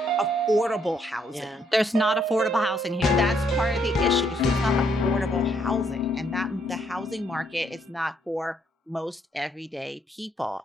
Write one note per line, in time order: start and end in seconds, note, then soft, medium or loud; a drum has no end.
0.00 0.44 A#5 medium
0.07 1.89 F5 loud
1.95 2.36 D#5 medium
2.39 3.03 C5 medium
3.02 4.40 C#2 medium
3.02 3.31 B3 soft
3.02 3.30 F4 medium
3.02 3.30 G#4 medium
3.02 3.26 C5 medium
3.02 3.28 C#5 loud
3.02 kick medium
3.02 snare loud
3.02 ride medium
3.29 3.50 C#5 medium
3.48 3.73 C5 medium
3.48 ride medium
3.75 3.96 A#4 medium
3.95 4.26 B3 soft
3.95 4.25 F4 medium
3.95 4.44 G4 medium
3.95 4.25 G#4 medium
3.95 kick medium
3.95 ride medium
4.39 7.84 C2 medium
4.39 7.89 C3 medium
4.43 7.96 A#3 medium
4.43 7.87 G4 loud
4.43 kick medium
4.43 crash medium
4.51 8.01 D#4 medium
4.56 8.06 G4 medium